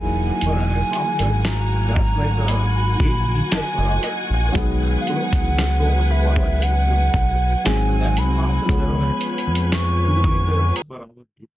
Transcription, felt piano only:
Already playing: F#3 A#3 D#4 E4 G#4
4.52 F#3 G#3 B3
4.58 D#3 G#4
7.64 F#3 G#3 C4 D#4 G#4
8.66 F3 G#3 B3
8.72 C#4 G#4

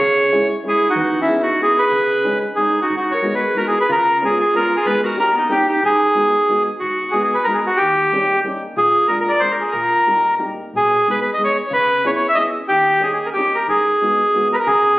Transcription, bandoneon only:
Already playing: C#5
0.68 G#4
0.90 F#4
1.22 E4
1.43 F#4
1.63 G#4
1.79 B4
2.56 G#4
2.82 F#4
2.97 F#4
3.11 C#5
3.35 B4
3.57 A#4
3.68 G#4
3.81 B4
3.92 A#4
4.25 G#4
4.40 G#4
4.56 A#4
4.77 G#4
4.86 B4
5.05 A#4
5.20 A#4
5.38 D#4
5.51 G4
5.68 G4
5.85 G#4
6.80 F#4
7.11 G#4
7.24 G#4
7.34 B4
7.44 A#4
7.54 G#4
7.67 F#4
7.77 G4
8.77 G#4
9.08 A#4
9.20 A#4
9.29 D5
9.40 C5
9.51 A#4
9.61 G#4
9.72 A#4
10.77 G#4
11.11 B4
11.21 B4
11.34 D#5
11.44 C#5
11.67 C#5
11.73 B4
12.06 C#5
12.16 C#5
12.29 E5
12.35 D#5
12.68 G4
13.03 G#4
13.13 G#4
13.26 A#4
13.33 G4
13.55 A#4
13.69 G#4
14.53 A#4 B4
14.60 A#4
14.67 G#4

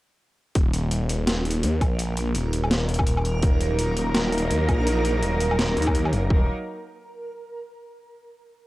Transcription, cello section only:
3.43 F#3 A#3 D#4 A#4
6.30 F#3 A#3 D#4 A#4

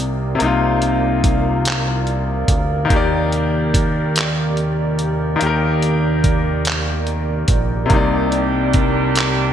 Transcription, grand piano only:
Already playing: C3 A#3 D#4 D5
0.35 C3 A#3
0.42 D#4 F4
2.85 D#3 A#3
2.92 G4 D5
5.36 D#3 A#3
5.43 G4 A#4
7.86 C3 A#3
7.93 D#4 D5

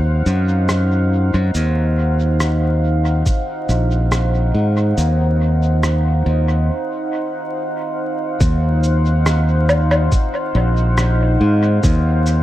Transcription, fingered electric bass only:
Already playing: D#2
0.26 F#2
1.34 F#2
1.55 D#2
3.69 A#1
4.54 G#2
4.98 D#2
6.26 D#2
8.40 D#2
10.55 A#1
11.41 G#2
11.83 D#2

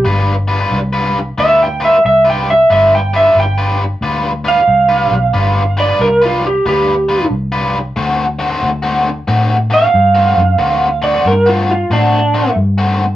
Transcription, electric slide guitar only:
1.40 E5
1.63 G5
1.85 E5
2.06 E5
2.30 G5
2.50 E5
2.72 E5
2.95 G5
3.16 E5
3.40 G5
4.48 F5
5.80 D5
6.01 A#4
6.25 F4
6.47 G4
6.69 G4
9.74 F5
11.04 D5
11.27 A#4
11.49 F4
11.71 F4
11.93 D4

